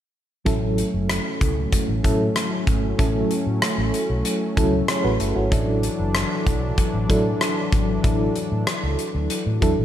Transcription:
0.45 0.82 A1 medium
0.45 1.38 F#3 medium
0.45 5.47 F#3 medium
0.45 5.47 A3 medium
0.45 1.39 C#4 medium
0.45 5.48 C#4 medium
0.45 1.39 E4 medium
0.45 1.39 A4 medium
0.45 kick medium
0.45 closed hi-hat medium
0.78 closed hi-hat medium
0.94 1.17 F#1 medium
1.10 cross-stick loud
1.10 closed hi-hat medium
1.41 1.65 C#2 medium
1.41 kick medium
1.41 closed hi-hat medium
1.72 kick medium
1.72 closed hi-hat medium
1.89 2.00 A1 medium
2.03 2.28 A2 medium
2.03 2.73 F#3 medium
2.03 2.73 C#4 medium
2.03 2.74 E4 medium
2.03 2.74 A4 medium
2.03 kick medium
2.03 closed hi-hat medium
2.36 cross-stick medium
2.36 closed hi-hat medium
2.67 2.91 G#1 medium
2.67 kick medium
2.67 closed hi-hat medium
2.98 3.23 A1 medium
2.98 3.91 F#3 medium
2.98 3.91 C#4 medium
2.98 3.91 E4 medium
2.98 3.92 A4 medium
2.98 kick loud
2.98 closed hi-hat medium
3.31 closed hi-hat medium
3.46 3.58 A2 medium
3.62 cross-stick loud
3.62 closed hi-hat medium
3.78 3.90 A1 medium
3.94 closed hi-hat medium
4.10 4.21 B1 medium
4.25 closed hi-hat medium
4.56 4.81 C#2 medium
4.56 5.26 F#3 medium
4.56 4.88 C#4 medium
4.56 4.88 E4 medium
4.56 4.89 A4 medium
4.56 kick medium
4.56 closed hi-hat medium
4.88 5.04 G#4 soft
4.88 5.03 C#5 medium
4.88 cross-stick loud
4.88 closed hi-hat medium
5.04 5.16 A1 medium
5.04 5.19 F#4 medium
5.04 5.19 B4 medium
5.20 5.32 G1 medium
5.20 5.35 E4 medium
5.20 5.35 A4 medium
5.20 closed hi-hat medium
5.36 5.48 G#1 medium
5.36 5.66 C#4 soft
5.36 5.66 F#4 medium
5.51 5.87 A1 medium
5.51 9.84 E3 medium
5.51 6.44 F#3 medium
5.51 9.84 F#3 medium
5.51 9.84 D4 medium
5.51 6.44 D4 medium
5.51 6.44 E4 medium
5.51 6.44 A4 medium
5.51 kick loud
5.51 closed hi-hat medium
5.83 closed hi-hat medium
5.99 6.23 F#1 medium
6.15 cross-stick loud
6.15 closed hi-hat medium
6.47 6.70 B1 medium
6.47 kick medium
6.47 closed hi-hat medium
6.78 kick medium
6.78 closed hi-hat medium
6.94 7.06 A1 medium
7.09 7.33 A2 medium
7.09 7.79 F#3 medium
7.09 7.79 D4 medium
7.09 7.79 E4 medium
7.09 7.79 A4 medium
7.09 kick medium
7.09 closed hi-hat medium
7.41 cross-stick medium
7.41 closed hi-hat medium
7.72 7.96 G#1 medium
7.72 kick medium
7.72 closed hi-hat medium
8.03 8.28 A1 medium
8.03 8.96 F#3 medium
8.03 8.96 D4 medium
8.03 8.97 E4 medium
8.03 8.97 A4 medium
8.03 kick loud
8.03 closed hi-hat medium
8.36 closed hi-hat medium
8.52 8.63 A2 medium
8.67 cross-stick loud
8.67 closed hi-hat medium
8.83 8.95 C#2 medium
8.99 closed hi-hat medium
9.15 9.26 D2 medium
9.30 closed hi-hat medium
9.46 9.58 A2 medium
9.61 9.74 E2 medium
9.61 9.84 F#3 medium
9.61 9.84 D4 medium
9.61 9.84 E4 medium
9.61 9.84 A4 medium
9.61 kick medium
9.61 closed hi-hat medium
9.78 9.84 A1 medium

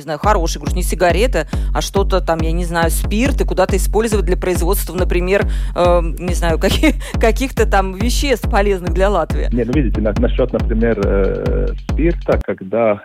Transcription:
0.24 kick loud
0.45 closed hi-hat medium
0.56 closed hi-hat medium
0.67 kick loud
0.88 closed hi-hat medium
0.99 closed hi-hat medium
1.10 kick loud
1.31 closed hi-hat medium
1.42 closed hi-hat soft
1.53 kick loud
1.75 closed hi-hat medium
1.85 closed hi-hat medium
1.96 kick loud
2.18 closed hi-hat medium
2.29 closed hi-hat soft
2.39 kick loud
2.61 closed hi-hat medium
2.72 closed hi-hat soft
2.83 kick loud
3.04 kick medium
3.15 closed hi-hat soft
3.26 kick loud
3.47 closed hi-hat medium
3.58 closed hi-hat medium
3.69 kick loud
3.90 closed hi-hat medium
4.01 closed hi-hat soft
4.12 kick loud
4.34 closed hi-hat medium
4.44 closed hi-hat soft
4.55 kick loud
4.77 closed hi-hat medium
4.88 closed hi-hat soft
4.98 kick loud
5.20 closed hi-hat medium
5.31 closed hi-hat medium
5.42 kick loud
5.63 closed hi-hat medium
5.74 closed hi-hat soft
5.85 kick loud
6.06 closed hi-hat medium
6.17 closed hi-hat soft
6.28 kick loud
6.50 kick medium
6.60 closed hi-hat soft
6.71 kick loud
6.92 closed hi-hat medium
7.03 closed hi-hat soft
7.14 kick loud
7.36 closed hi-hat medium
7.46 closed hi-hat soft
7.57 kick loud
7.79 closed hi-hat medium
7.90 closed hi-hat soft
8.01 kick loud
8.22 closed hi-hat medium
8.33 closed hi-hat soft
8.44 kick loud
8.44 closed hi-hat medium
8.65 closed hi-hat medium
8.76 closed hi-hat soft
8.87 kick loud
9.08 closed hi-hat medium
9.19 closed hi-hat medium
9.30 kick loud
9.30 closed hi-hat medium
9.52 closed hi-hat medium
9.62 closed hi-hat soft
9.73 kick loud
9.73 closed hi-hat medium
9.95 kick medium
9.95 closed hi-hat medium
10.05 closed hi-hat soft
10.16 kick loud
10.16 closed hi-hat medium
10.38 closed hi-hat medium
10.49 closed hi-hat medium
10.59 kick loud
10.59 closed hi-hat medium
10.81 closed hi-hat medium
10.92 closed hi-hat medium
11.03 kick loud
11.03 closed hi-hat medium
11.24 closed hi-hat medium
11.35 closed hi-hat medium
11.46 kick loud
11.46 closed hi-hat medium
11.67 closed hi-hat medium
11.78 closed hi-hat medium
11.89 kick loud
11.89 closed hi-hat medium
12.11 closed hi-hat medium
12.21 closed hi-hat medium
12.32 kick loud
12.32 closed hi-hat medium

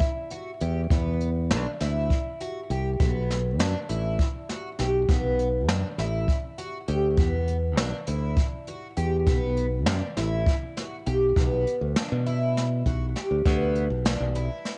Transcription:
0.00 kick loud
0.00 closed hi-hat medium
0.30 0.50 F#4 medium
0.30 closed hi-hat medium
0.60 0.89 E2 medium
0.60 0.80 G4 medium
0.60 closed hi-hat medium
0.90 1.53 E2 medium
0.90 1.29 B3 medium
0.90 kick loud
0.90 closed hi-hat medium
1.20 closed hi-hat medium
1.51 1.65 B1 medium
1.51 1.70 D4 medium
1.51 snare loud
1.51 closed hi-hat medium
1.80 2.08 D2 medium
1.80 2.19 E4 medium
1.80 snare soft
1.80 closed hi-hat medium
2.10 kick medium
2.10 closed hi-hat medium
2.40 2.60 F#4 medium
2.40 closed hi-hat medium
2.70 2.98 C2 medium
2.70 2.90 G4 medium
2.70 closed hi-hat medium
3.00 3.60 B1 medium
3.00 3.38 B3 medium
3.00 kick loud
3.00 closed hi-hat medium
3.30 snare soft
3.30 closed hi-hat medium
3.60 3.73 F#2 loud
3.60 3.79 D4 medium
3.60 snare loud
3.60 closed hi-hat medium
3.89 4.17 A1 medium
3.89 4.27 E4 medium
3.89 closed hi-hat medium
4.19 kick medium
4.19 closed hi-hat medium
4.49 4.69 F#4 medium
4.49 snare soft
4.49 closed hi-hat medium
4.79 5.07 B1 medium
4.79 4.98 G4 medium
4.79 snare soft
4.79 closed hi-hat medium
5.09 5.68 B1 medium
5.09 5.47 B3 medium
5.09 kick loud
5.09 closed hi-hat medium
5.39 closed hi-hat medium
5.68 5.82 F#2 loud
5.68 5.88 D4 medium
5.68 snare loud
5.68 closed hi-hat medium
5.98 6.26 A1 medium
5.98 6.37 E4 medium
5.98 snare soft
5.98 closed hi-hat medium
6.28 kick medium
6.28 closed hi-hat medium
6.58 6.77 F#4 medium
6.58 closed hi-hat medium
6.88 7.16 D2 medium
6.88 7.07 G4 medium
6.88 closed hi-hat medium
7.17 7.77 E2 loud
7.17 7.56 B3 medium
7.17 kick loud
7.17 closed hi-hat medium
7.48 closed hi-hat medium
7.77 7.91 B1 loud
7.77 7.97 D4 medium
7.77 snare loud
7.77 closed hi-hat medium
8.07 8.35 D2 medium
8.07 8.46 E4 medium
8.07 closed hi-hat medium
8.36 kick loud
8.36 closed hi-hat medium
8.67 8.87 F#4 medium
8.67 closed hi-hat medium
8.97 9.25 E2 medium
8.97 9.16 G4 medium
8.97 closed hi-hat medium
9.27 9.87 B1 loud
9.27 9.65 B3 medium
9.27 kick loud
9.27 closed hi-hat medium
9.57 closed hi-hat medium
9.86 10.01 F#2 loud
9.86 10.06 D4 medium
9.86 snare loud
9.86 closed hi-hat medium
10.17 10.45 A1 loud
10.17 10.55 E4 medium
10.17 snare soft
10.17 closed hi-hat medium
10.46 kick loud
10.46 closed hi-hat medium
10.77 10.96 F#4 medium
10.77 snare soft
10.77 closed hi-hat medium
11.06 11.34 B1 medium
11.06 11.25 G4 medium
11.06 closed hi-hat medium
11.36 11.64 B1 medium
11.36 11.75 B3 medium
11.36 kick loud
11.36 closed hi-hat medium
11.67 closed hi-hat medium
11.81 11.95 D2 medium
11.96 12.15 D4 medium
11.96 snare loud
11.96 closed hi-hat medium
12.12 12.82 B2 medium
12.26 12.64 E4 medium
12.26 closed hi-hat medium
12.57 snare soft
12.57 closed hi-hat medium
12.86 13.13 B1 medium
12.86 13.05 F#4 medium
12.86 kick medium
12.86 closed hi-hat medium
13.16 13.35 G4 medium
13.16 snare soft
13.16 closed hi-hat medium
13.31 13.44 D2 medium
13.46 13.87 D2 medium
13.46 13.84 B3 medium
13.46 kick loud
13.46 closed hi-hat medium
13.75 closed hi-hat medium
13.90 14.18 B1 medium
14.05 14.24 D4 medium
14.05 snare loud
14.05 closed hi-hat medium
14.20 14.48 B1 medium
14.35 14.73 E4 medium
14.35 closed hi-hat medium
14.65 snare soft
14.65 closed hi-hat medium

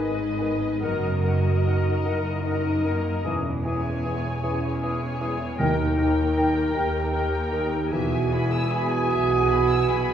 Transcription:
0.00 0.67 G#1 soft
0.00 0.67 G#2 soft
0.00 0.85 G#2 soft
0.00 0.14 D#3 soft
0.00 0.39 B3 soft
0.00 0.82 D#4 medium
0.00 1.65 D#4 soft
0.00 0.80 G#4 soft
0.00 0.85 G#4 soft
0.00 0.14 B4 soft
0.00 0.80 B4 soft
0.00 0.80 D#5 soft
0.38 0.56 D#3 soft
0.38 0.85 B3 soft
0.38 0.57 B4 soft
0.38 0.48 G#5 soft
0.80 1.92 F#1 soft
0.80 1.91 F#2 medium
0.80 3.28 F#2 soft
0.80 0.97 D#3 soft
0.80 2.04 F#4 medium
0.80 1.22 A#4 soft
0.80 0.98 A#4 soft
0.80 1.23 A#4 soft
0.80 1.23 D#5 soft
0.80 0.90 F#5 soft
1.22 1.40 D#3 soft
1.22 2.84 A#3 soft
1.22 1.39 A#4 soft
1.22 2.42 A#4 soft
1.22 2.43 A#4 soft
1.22 2.43 D#5 soft
1.22 1.32 F#5 soft
1.64 1.82 D#3 soft
1.64 2.44 D#4 soft
1.64 1.82 A#4 soft
1.64 1.73 F#5 soft
2.05 3.11 F#1 soft
2.05 3.10 F#2 soft
2.05 2.21 D#3 soft
2.05 2.46 E4 medium
2.05 3.28 A#4 soft
2.05 2.23 A#4 soft
2.05 2.14 F#5 soft
2.44 2.61 D#3 soft
2.44 3.28 D#4 soft
2.44 2.86 D#4 medium
2.44 3.23 A#4 soft
2.44 2.62 A#4 soft
2.44 3.24 D#5 soft
2.44 2.53 F#5 soft
2.84 3.01 D#3 soft
2.84 3.28 A#3 soft
2.84 3.25 A#3 medium
2.84 3.02 A#4 soft
2.84 2.93 F#5 soft
3.24 4.29 E1 medium
3.24 4.29 E2 medium
3.24 3.42 E3 soft
3.24 5.63 E3 soft
3.24 3.63 C#4 medium
3.24 3.40 G#4 soft
3.24 3.33 G#5 soft
3.64 3.81 E3 soft
3.64 5.20 G#3 soft
3.64 4.03 C#4 medium
3.64 4.79 G#4 soft
3.64 3.81 G#4 soft
3.64 4.80 C#5 soft
3.64 3.72 G#5 soft
3.64 4.79 G#5 soft
4.03 4.22 E3 soft
4.03 4.42 B3 medium
4.03 4.19 G#4 soft
4.03 4.81 G#4 soft
4.03 4.12 G#5 soft
4.42 5.46 E1 medium
4.42 5.45 E2 medium
4.42 4.60 E3 soft
4.42 5.42 C#4 medium
4.42 4.59 G#4 soft
4.42 5.63 C#5 soft
4.42 4.51 G#5 soft
4.80 4.99 E3 soft
4.80 4.97 G#4 soft
4.80 5.62 G#4 soft
4.80 5.58 G#4 soft
4.80 5.58 C#5 soft
4.80 4.89 G#5 soft
4.80 5.58 G#5 soft
5.20 5.37 E3 soft
5.20 5.63 G#3 soft
5.20 5.36 G#4 soft
5.20 5.29 G#5 soft
5.57 6.61 D#2 medium
5.57 6.62 D#2 medium
5.57 6.71 D#3 medium
5.57 7.96 D#3 soft
5.57 5.76 D#3 soft
5.57 6.73 D#4 medium
5.57 5.74 A#4 soft
5.57 5.97 A#4 soft
5.57 5.96 G5 soft
5.57 5.68 G5 soft
5.96 6.15 D#3 soft
5.96 7.52 D#4 soft
5.96 7.11 A#4 soft
5.96 6.14 A#4 soft
5.96 7.11 A#4 soft
5.96 6.05 G5 soft
5.96 7.11 G5 soft
6.36 6.53 D#3 soft
6.36 6.52 A#4 soft
6.36 7.13 A#4 soft
6.36 6.45 G5 soft
6.74 7.78 D#2 medium
6.74 7.79 D#2 medium
6.74 6.90 D#3 soft
6.74 7.51 G4 medium
6.74 7.96 G4 soft
6.74 6.91 A#4 soft
6.74 6.83 G5 soft
7.12 7.28 D#3 soft
7.12 7.91 A#4 soft
7.12 7.29 A#4 soft
7.12 7.96 A#4 soft
7.12 7.22 G5 soft
7.12 7.91 G5 soft
7.51 7.68 D#3 soft
7.51 7.96 D#4 soft
7.51 7.91 G4 medium
7.51 7.69 A#4 soft
7.51 7.60 G5 soft
7.91 8.91 E1 medium
7.91 8.90 E2 medium
7.91 10.13 E3 medium
7.91 8.32 F#4 medium
7.91 10.13 G#4 medium
7.91 8.11 E5 medium
7.91 10.13 G#5 medium
8.12 8.32 G#5 soft
8.32 9.08 B3 soft
8.32 8.71 E4 medium
8.32 8.52 B5 soft
8.51 8.71 E6 soft
8.70 10.13 F#4 medium
8.70 9.47 G#4 soft
8.70 8.90 B5 soft
8.90 9.09 G#5 medium
9.09 10.08 B1 medium
9.09 10.08 B2 medium
9.09 9.87 B3 soft
9.09 9.29 E5 medium
9.29 9.49 G#5 medium
9.49 10.13 G#4 soft
9.49 9.68 B5 medium
9.69 9.88 E6 soft
9.88 10.13 B3 soft
9.88 10.09 B5 medium
10.09 10.13 G#5 medium

